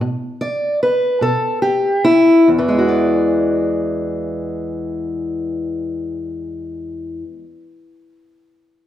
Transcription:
0.01 0.73 B2 medium
0.41 0.81 D5 loud
0.83 1.23 B4 medium
1.21 1.97 B2 medium
1.21 1.62 A4 loud
1.62 2.05 G4 medium
2.04 2.48 E4 loud
2.48 7.23 E2 medium
2.58 7.33 E3 medium
2.68 7.43 G#3 medium
2.78 7.53 F#4 medium
2.88 7.63 D5 medium

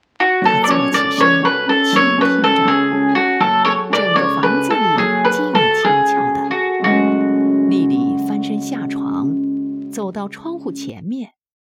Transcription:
0.20 0.44 F#4 medium
0.42 0.75 F#1 medium
0.42 0.91 F#3 medium
0.42 0.63 A4 medium
0.64 0.90 C#4 soft
0.64 0.69 D5 medium
0.68 0.91 F#4 soft
0.68 0.91 A4 soft
0.68 0.93 C#5 medium
0.91 1.09 C#2 medium
0.91 1.32 C#4 soft
0.91 1.33 F#4 soft
0.91 1.33 A4 soft
0.91 1.17 D5 medium
1.17 1.67 C#2 medium
1.17 1.66 C#3 soft
1.17 1.45 C#5 medium
1.42 1.66 C#4 soft
1.42 1.67 F#4 soft
1.42 1.67 A4 soft
1.42 1.67 B4 medium
1.68 2.08 C#4 soft
1.68 2.08 F#4 soft
1.68 2.08 A4 soft
1.68 1.94 A4 medium
1.93 2.25 F#1 medium
1.93 2.41 F#3 medium
1.93 2.20 C#5 medium
2.17 2.41 C#4 soft
2.17 2.41 F#4 soft
2.17 2.41 A4 soft
2.17 2.43 B4 medium
2.41 2.58 C#2 medium
2.41 2.82 C#4 soft
2.41 2.82 F#4 soft
2.41 2.82 A4 soft
2.41 2.68 A4 medium
2.65 3.14 C#2 medium
2.65 3.15 C#3 medium
2.65 3.15 G#4 medium
2.91 3.14 C#4 soft
2.91 3.14 F#4 soft
2.91 3.15 A4 soft
3.15 3.35 C#4 soft
3.15 3.39 F#4 medium
3.15 3.35 F#4 soft
3.15 3.36 A4 soft
3.40 3.73 F#1 medium
3.40 3.90 F#3 medium
3.40 3.64 A4 medium
3.65 3.88 F#4 soft
3.65 3.88 G#4 soft
3.65 3.89 A4 soft
3.65 3.72 C#5 medium
3.90 4.08 C#2 medium
3.90 4.31 F#4 soft
3.90 4.31 G#4 soft
3.90 4.32 A4 soft
3.90 4.15 D5 medium
4.15 4.68 C#2 medium
4.15 4.66 C#3 medium
4.15 4.40 C#5 medium
4.42 4.68 F#4 soft
4.42 4.69 G#4 soft
4.42 4.69 A4 soft
4.42 4.67 B4 medium
4.70 5.14 F#4 soft
4.70 5.15 G#4 soft
4.70 4.95 A4 medium
4.70 5.15 A4 soft
4.95 5.33 F#1 medium
4.95 5.53 F#3 medium
4.95 5.24 G#4 medium
5.24 5.52 F#4 soft
5.24 5.52 G#4 soft
5.24 5.53 A4 soft
5.24 5.52 B4 medium
5.53 5.74 C#2 medium
5.53 6.04 F#4 soft
5.53 6.04 G#4 soft
5.53 6.05 A4 soft
5.53 5.83 A4 medium
5.84 6.49 C#2 medium
5.84 6.48 C#3 soft
5.84 6.46 G#4 medium
6.17 6.48 F#4 soft
6.17 6.49 G#4 soft
6.17 6.50 A4 soft
6.50 6.77 F#4 soft
6.50 6.83 F#4 soft
6.50 6.78 G#4 soft
6.50 6.78 A4 soft
6.79 10.89 F#2 soft
6.79 10.89 C#3 soft
6.84 10.89 F#1 medium
6.84 10.89 G#3 soft
6.84 10.89 F#4 medium
6.88 10.89 A3 soft
6.88 10.89 C#4 soft

